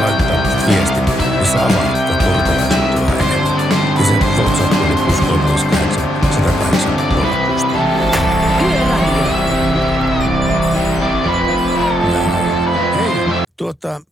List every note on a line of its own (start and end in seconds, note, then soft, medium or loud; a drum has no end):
0.00 0.16 C3 medium
0.00 3.20 C3 medium
0.00 0.18 G3 medium
0.00 3.19 G3 medium
0.00 0.19 C4 medium
0.00 3.20 C4 medium
0.00 0.19 E4 medium
0.00 3.21 E4 medium
0.00 3.21 G4 medium
0.00 0.19 G5 loud
0.07 closed hi-hat medium
0.17 0.39 C2 loud
0.17 0.67 C3 medium
0.17 0.68 G3 medium
0.17 0.69 C4 loud
0.17 0.69 E4 loud
0.17 0.71 G5 loud
0.17 kick loud
0.17 closed hi-hat medium
0.44 1.03 C2 medium
0.44 kick medium
0.44 closed hi-hat medium
0.58 closed hi-hat medium
0.68 1.17 C3 medium
0.68 1.18 G3 medium
0.68 1.19 C4 medium
0.68 1.19 E4 medium
0.68 0.92 F5 medium
0.68 snare loud
0.68 closed hi-hat medium
0.95 closed hi-hat medium
1.07 kick loud
1.07 closed hi-hat medium
1.18 1.98 C2 medium
1.18 1.67 C3 medium
1.18 1.45 G3 loud
1.18 1.44 C4 loud
1.18 1.42 E4 loud
1.18 1.56 E5 medium
1.18 kick medium
1.18 closed hi-hat medium
1.43 1.69 G3 medium
1.43 1.70 C4 medium
1.43 1.70 E4 medium
1.43 closed hi-hat medium
1.57 1.96 F5 medium
1.57 closed hi-hat medium
1.68 2.17 C3 medium
1.68 2.19 G3 medium
1.68 2.20 C4 medium
1.68 2.20 E4 medium
1.68 snare loud
1.68 closed hi-hat medium
1.94 2.19 G5 loud
1.94 closed hi-hat medium
2.19 2.40 C2 loud
2.19 2.68 C3 medium
2.19 2.69 G3 loud
2.19 2.70 C4 loud
2.19 2.70 E4 medium
2.19 2.72 G5 loud
2.19 kick loud
2.19 closed hi-hat medium
2.45 3.04 C2 medium
2.45 kick medium
2.45 closed hi-hat medium
2.58 closed hi-hat medium
2.69 3.18 C3 medium
2.69 3.20 G3 medium
2.69 3.20 C4 medium
2.69 3.20 E4 medium
2.69 2.94 E5 medium
2.69 snare loud
2.69 closed hi-hat medium
2.96 snare soft
2.96 closed hi-hat medium
3.08 kick loud
3.19 3.99 G1 loud
3.19 4.19 G2 medium
3.19 3.69 D3 medium
3.19 3.46 G3 medium
3.19 3.45 C4 loud
3.19 3.44 D4 loud
3.19 7.23 G4 medium
3.19 3.59 C5 loud
3.19 kick medium
3.19 closed hi-hat medium
3.44 3.71 G3 medium
3.44 3.71 C4 medium
3.44 3.72 D4 medium
3.44 closed hi-hat medium
3.58 3.71 D5 medium
3.58 closed hi-hat medium
3.70 4.19 D3 medium
3.70 4.20 G3 medium
3.70 4.21 C4 medium
3.70 4.21 D4 medium
3.70 3.96 C5 loud
3.70 snare loud
3.70 closed hi-hat medium
3.96 4.21 B4 medium
3.96 closed hi-hat medium
4.08 closed hi-hat medium
4.19 4.41 G1 loud
4.19 4.96 G2 medium
4.19 4.69 D3 medium
4.19 4.71 G3 medium
4.19 4.72 C4 loud
4.19 4.71 D4 medium
4.19 6.69 C5 medium
4.19 kick loud
4.19 closed hi-hat medium
4.46 5.05 G1 medium
4.46 kick medium
4.46 closed hi-hat medium
4.59 closed hi-hat medium
4.70 5.19 D3 medium
4.70 5.20 G3 medium
4.70 5.21 C4 medium
4.70 5.21 D4 medium
4.70 snare loud
4.70 closed hi-hat medium
4.97 snare soft
4.97 closed hi-hat medium
5.09 kick medium
5.09 closed hi-hat medium
5.20 6.00 G1 loud
5.20 5.71 G2 loud
5.20 5.69 D3 medium
5.20 5.47 G3 loud
5.20 5.45 C4 loud
5.20 5.44 D4 loud
5.20 kick medium
5.20 closed hi-hat medium
5.45 5.71 G3 medium
5.45 5.72 C4 medium
5.45 5.72 D4 medium
5.45 closed hi-hat medium
5.60 closed hi-hat medium
5.71 6.21 D3 medium
5.71 6.21 G3 medium
5.71 6.22 C4 medium
5.71 6.22 D4 medium
5.71 snare loud
5.71 closed hi-hat medium
5.98 closed hi-hat medium
6.21 6.42 G1 loud
6.21 6.97 G2 medium
6.21 6.70 D3 loud
6.21 6.71 G3 medium
6.21 6.72 C4 loud
6.21 6.73 D4 loud
6.21 kick loud
6.21 closed hi-hat medium
6.48 7.06 G1 medium
6.48 kick medium
6.48 closed hi-hat medium
6.61 closed hi-hat medium
6.71 7.21 D3 medium
6.71 7.21 G3 medium
6.71 7.22 C4 medium
6.71 7.22 D4 medium
6.71 snare loud
6.71 closed hi-hat medium
6.98 7.24 D5 medium
6.98 snare soft
6.98 closed hi-hat medium
7.11 kick loud
7.22 7.42 C2 loud
7.22 7.72 C3 loud
7.22 7.73 E3 medium
7.22 7.50 G3 medium
7.22 7.49 C4 loud
7.22 7.47 E4 medium
7.22 7.47 G4 loud
7.22 7.70 B4 medium
7.47 8.06 C3 medium
7.47 7.73 G3 medium
7.47 7.74 C4 medium
7.47 7.75 E4 medium
7.47 7.75 G4 medium
7.73 8.74 C3 medium
7.73 8.73 E3 medium
7.73 8.49 G3 medium
7.73 8.49 C4 medium
7.73 8.47 E4 medium
7.73 7.98 G4 medium
7.73 8.22 A4 medium
7.98 8.73 G3 medium
7.98 8.75 C4 medium
7.98 8.75 G4 medium
8.23 9.02 C2 loud
8.23 8.59 A4 medium
8.48 8.73 G3 soft
8.48 8.74 C4 medium
8.48 8.75 E4 medium
8.60 8.99 C5 medium
8.73 9.24 E3 medium
8.73 8.99 G3 medium
8.73 8.99 C4 medium
8.73 8.97 E4 medium
8.73 8.97 G4 medium
8.96 9.23 G3 medium
8.96 9.25 C4 medium
8.96 9.25 E4 medium
8.96 9.24 G4 medium
8.96 9.22 D5 loud
9.23 9.44 C2 loud
9.23 9.72 C3 medium
9.23 9.74 E3 medium
9.23 9.50 G3 loud
9.23 9.50 C4 loud
9.23 9.48 E4 medium
9.23 9.49 G4 loud
9.23 10.22 E5 loud
9.49 10.09 C3 medium
9.49 9.74 G3 medium
9.49 9.75 C4 medium
9.49 9.76 E4 medium
9.49 9.75 G4 medium
9.74 10.75 C3 medium
9.74 10.73 E3 medium
9.74 10.50 G3 medium
9.74 10.49 C4 medium
9.74 10.48 E4 medium
9.74 9.97 G4 medium
9.98 10.75 G3 medium
9.98 10.76 C4 medium
9.98 10.76 G4 medium
10.22 11.03 C2 loud
10.22 10.71 D5 loud
10.48 10.74 G3 medium
10.48 10.75 C4 medium
10.48 10.76 E4 medium
10.73 11.23 E3 medium
10.73 11.01 G3 medium
10.73 11.00 C4 medium
10.73 10.99 E4 medium
10.73 10.99 G4 medium
10.99 11.24 G3 medium
10.99 11.25 C4 medium
10.99 11.26 E4 medium
10.99 11.24 G4 medium
10.99 11.27 D5 medium
11.23 11.45 F2 loud
11.23 11.75 F3 loud
11.23 11.51 A3 medium
11.23 11.50 C4 loud
11.23 11.48 F4 loud
11.28 11.74 B4 medium
11.49 12.09 F3 medium
11.49 11.75 A3 medium
11.49 11.76 C4 medium
11.49 11.77 F4 medium
11.75 12.74 F3 medium
11.75 12.52 A3 medium
11.75 12.51 C4 medium
11.75 12.49 F4 medium
11.79 12.28 A4 medium
12.01 12.77 A3 medium
12.01 12.78 C4 medium
12.01 12.78 F4 medium
12.26 13.05 F2 loud
12.26 12.66 A4 medium
12.50 12.76 A3 medium
12.50 12.77 C4 medium
12.50 12.77 F4 medium
12.67 13.04 B4 loud
12.75 13.25 F3 medium
12.75 13.04 A3 medium
12.75 13.02 C4 medium
12.75 13.00 F4 medium
13.01 13.27 A3 medium
13.01 13.28 C4 medium
13.01 13.28 F4 medium
13.05 13.30 C5 medium
13.26 13.45 F2 loud
13.26 13.45 F3 medium
13.26 13.45 A3 loud
13.26 13.45 C4 medium
13.26 13.45 F4 loud
13.31 13.45 E5 loud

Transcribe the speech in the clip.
laittaa viestin, missä avaat tätä kortelaisuutta vähän enemmän. Ja se WhatsApp oli plus 358 108 06000. Yöradio. Näin. Hei, tuota,